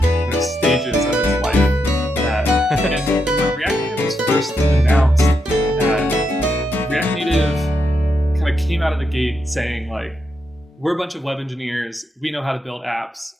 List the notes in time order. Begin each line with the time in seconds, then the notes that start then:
0.00 E2 E3 B3 D4 G#4 B4
0.31 E3 B3 D4 G#4 D5
0.63 E3 B3 D4 G#4 E5
0.92 A1 D3 G3 D4 E4 A4 D5
1.13 B4
1.23 B1 D3 G3 D4 E4 A4
1.44 A4
1.53 C#2 D3 G3 D4 E4 A4 B4
1.84 D2 D3 F#3 B3 F#4 B4 C#5
2.16 D3 F#3 B3 F#4 B4 E5
2.45 D3 F#3 B3 F#4 B4 F#5
2.75 G1 D3 F#3 B3 D4 G4 E5
2.97 C#5
3.06 D3 F#3 B3 D4 G4
3.27 B4
3.37 D3 F#3 B3 D4 G4
3.66 A1 C#3 E3 A3 C#4 G4
3.70 A4
3.97 C#3 E3 A3 C#4 G4 C#5
4.19 B4
4.27 C#3 E3 A3 C#4 G4
4.31 A4
4.49 C#5
4.57 D2 D3 F#3 A3 C#4 F#4 D5
4.88 D3 F#3 A3 C#4 F#4
5.19 D3 F#3 A3 C#4 F#4
5.45 F#1 C#3 E3 G4
5.50 A3 C#4 F#4 A4
5.80 C#3 E3 A3 C#4 F#4 C#5
5.98 A3 C#4 F#4
6.10 C#3 E3 A3 C#4 F#4 E5
6.28 A3 C#4 F#4
6.39 B1 B2 F#3 A3 D#4 F#4 D#5
6.72 B2 F#3 A3 D#4 F#4
6.90 A3 D#4 F#4
7.02 B2 F#3 A3 D#4 F#4
7.20 A3 D#4 F#4
7.30 D2 D3 F#3 A3 D5
7.35 F#4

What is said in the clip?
kind of stages of its life. Uh, and, and when React Native was first announced, uh, React Native kind of came out of the gate saying like, we're a bunch of web engineers. We know how to build apps.